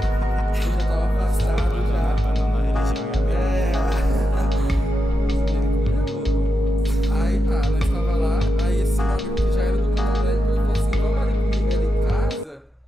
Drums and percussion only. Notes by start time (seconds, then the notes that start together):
0.02 closed hi-hat
0.62 closed hi-hat
0.80 closed hi-hat
1.40 closed hi-hat, mid tom
1.58 kick, cross-stick, closed hi-hat
2.18 closed hi-hat, mid tom
2.36 closed hi-hat
2.96 closed hi-hat
3.14 closed hi-hat
3.74 closed hi-hat
3.92 closed hi-hat
4.52 closed hi-hat
4.70 kick, cross-stick, closed hi-hat
5.30 closed hi-hat
5.48 closed hi-hat
5.86 mid tom
6.07 closed hi-hat
6.25 closed hi-hat
6.85 closed hi-hat
7.03 closed hi-hat
7.63 closed hi-hat, mid tom
7.81 kick, cross-stick, closed hi-hat
8.41 closed hi-hat, mid tom
8.59 closed hi-hat
9.19 closed hi-hat
9.37 closed hi-hat
9.97 closed hi-hat
10.15 closed hi-hat
10.75 closed hi-hat, mid tom
10.93 cross-stick, closed hi-hat
11.53 closed hi-hat
11.71 closed hi-hat
12.10 mid tom
12.31 closed hi-hat